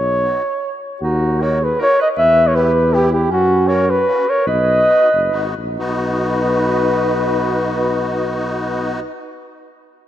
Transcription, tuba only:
0.00 0.36 B1 medium
1.02 1.76 D#2 loud
2.18 3.32 E2 loud
3.30 4.05 F#2 loud
4.46 4.88 B1 loud
5.12 5.30 F#1 medium
5.33 5.55 G#1 medium
5.58 5.78 A#1 medium
5.81 9.02 B1 medium

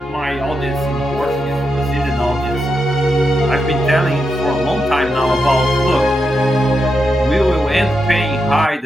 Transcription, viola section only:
0.00 0.30 F4 soft
0.34 0.78 F#4 soft
0.79 1.22 G#4 soft
1.21 1.66 A#4 soft
1.67 2.11 G#4 soft
2.13 2.56 F4 soft
2.57 3.41 A#4 medium
3.42 4.24 G#4 medium
4.24 5.14 F#4 medium
5.15 5.98 F4 soft
5.99 6.81 D#4 medium
6.84 7.27 C5 soft
7.30 7.74 G#4 soft
7.74 8.68 F4 soft

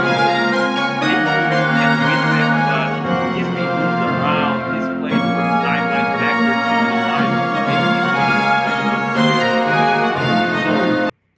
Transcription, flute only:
0.00 1.00 F6 loud
1.02 2.79 F#6 loud
3.04 3.37 F6 medium
3.55 4.04 F6 medium
4.07 4.83 F6 medium
5.11 5.59 F6 medium
5.63 6.13 F6 medium
6.14 7.13 F6 medium
7.15 7.64 F6 medium
7.65 9.13 F6 loud
9.17 10.15 F#6 loud
10.16 10.66 F#6 loud
10.67 11.10 F#6 medium

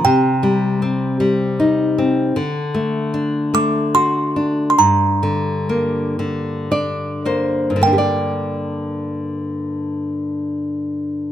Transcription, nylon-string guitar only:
0.05 2.32 C3 medium
0.43 1.19 G3 soft
0.82 1.97 C4 soft
1.20 2.32 G3 soft
1.60 2.34 D#4 medium
1.98 2.35 C4 soft
2.36 4.74 D3 medium
2.74 3.52 A3 soft
3.14 4.35 D4 soft
3.54 4.74 A3 soft
3.95 4.76 F#4 soft
4.36 4.77 D4 soft
4.78 7.69 G2 medium
5.23 6.18 D3 soft
5.69 6.71 A#3 soft
6.19 7.75 D3 soft
6.71 7.80 D4 soft
6.71 7.22 D5 medium
7.25 7.80 A#3 soft
7.25 7.80 C5 medium
7.70 11.32 G2 soft
7.76 11.32 D3 soft
7.81 11.32 A#3 soft
7.87 11.32 D4 soft
7.93 7.98 G4 soft
7.98 11.32 D5 medium

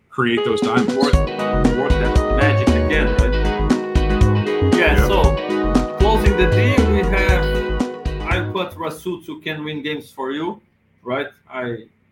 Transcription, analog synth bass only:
1.13 1.24 G#1 loud
1.53 1.73 F#1 medium
1.90 2.10 G#1 medium
2.30 2.39 G#1 loud
2.42 2.61 G#2 medium
2.68 2.87 D#2 loud
2.93 3.13 G1 medium
3.19 3.49 G#1 loud
3.59 3.67 G#1 medium
3.96 4.15 G#1 loud
4.21 4.41 G#2 loud
4.62 4.70 F#2 medium
4.87 4.95 B1 medium
4.98 5.09 F#1 loud
5.13 5.21 G1 medium
5.24 5.35 G#1 loud
5.64 5.83 F#1 medium
6.00 6.20 G#1 medium
6.41 6.49 G#1 loud
6.52 6.72 G#2 loud
6.77 6.97 D#2 loud
7.03 7.23 G1 medium
7.29 7.60 G#1 loud
7.69 7.78 G#1 medium
8.06 8.25 G#1 medium
8.31 8.51 G#2 loud
8.71 8.80 F#2 medium
8.97 9.05 B1 medium
9.08 9.19 F#1 loud
9.22 9.31 G1 medium

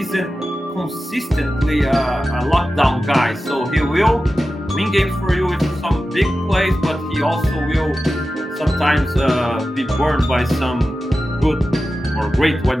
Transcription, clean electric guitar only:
0.08 0.39 A#2 medium
0.08 0.40 F3 medium
0.08 0.39 G#3 medium
0.08 0.37 D4 medium
0.39 1.31 F3 soft
0.39 1.31 G#3 soft
0.39 1.32 D4 soft
1.30 1.90 A#2 medium
1.30 1.91 F3 medium
1.30 1.92 G#3 medium
1.30 1.94 D4 medium
1.91 2.51 A#2 medium
1.91 2.52 F3 soft
1.91 2.53 G#3 medium
1.91 2.55 D4 medium
2.53 3.13 A#2 medium
2.53 3.14 F3 medium
2.53 3.15 G#3 medium
2.53 3.16 D4 medium
3.14 3.76 A#2 medium
3.14 3.76 F3 medium
3.14 3.77 G#3 medium
3.14 3.78 D4 medium
3.76 4.37 D#3 medium
3.76 4.37 G3 medium
3.76 4.38 A#3 medium
3.76 4.39 D4 medium
4.37 5.04 D#3 medium
4.37 4.98 G3 soft
4.37 4.99 A#3 medium
4.37 5.00 D4 medium
5.00 5.60 G3 medium
5.00 5.61 A#3 medium
5.00 5.61 D4 medium
5.61 6.22 G3 medium
5.61 6.22 A#3 medium
5.61 6.23 D4 medium
6.20 7.43 F2 medium
6.20 7.42 C3 medium
6.20 7.44 D#3 medium
6.20 7.44 A3 medium
6.24 7.45 D#4 medium
7.43 8.03 C3 medium
7.43 8.04 D#3 medium
7.43 8.06 A3 medium
7.43 8.06 D#4 medium
8.04 8.66 C3 medium
8.04 8.66 D#3 medium
8.04 8.67 A3 medium
8.04 8.67 D#4 medium
8.66 9.28 F2 medium
8.66 9.26 C3 medium
8.66 9.27 D#3 medium
8.66 9.28 A3 medium
8.66 9.29 D#4 medium
9.27 9.87 C3 soft
9.27 9.88 D#3 medium
9.27 9.90 A3 medium
9.27 9.90 D#4 medium
9.89 10.48 C3 medium
9.89 10.50 D#3 medium
9.89 10.51 A3 medium
9.89 10.51 D#4 medium
10.50 11.11 C3 medium
10.50 11.12 D#3 medium
10.50 11.12 A3 medium
10.50 11.13 D#4 medium
11.11 11.72 A#2 medium
11.11 11.73 F3 medium
11.11 11.73 G#3 medium
11.11 11.75 D4 medium
11.73 12.33 A#2 medium
11.73 12.34 F3 medium
11.73 12.35 G#3 medium
11.73 12.37 D4 medium
12.34 12.71 A#2 medium
12.34 12.71 F3 medium
12.34 12.71 G#3 medium
12.34 12.71 D4 medium

